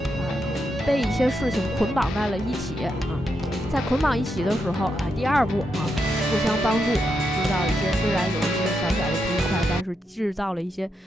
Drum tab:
CC |----------------|----------------|----------------|x---------------|
HH |----------------|----------------|----------------|--xxxxxxx-xxx-xx|
SD |----o-------o---|----o-------o---|----o---------oo|----o-------o---|
T1 |----------------|----------------|------------o---|----------------|
T2 |------o-------o-|--------------o-|------o------o--|----------------|
FT |o--o---ooo-o-oo-|o--o---oo--o-oo-|o--o---ooo-o----|----------------|
BD |o-------o-------|o-------o-o-----|o-------o-------|o-------o---o-o-|

CC |----------------|
HH |x-xxxxx-x-xxxxxx|
SD |----oo---o--o-o-|
T1 |----------------|
T2 |----------------|
FT |----------------|
BD |o-------o---o-o-|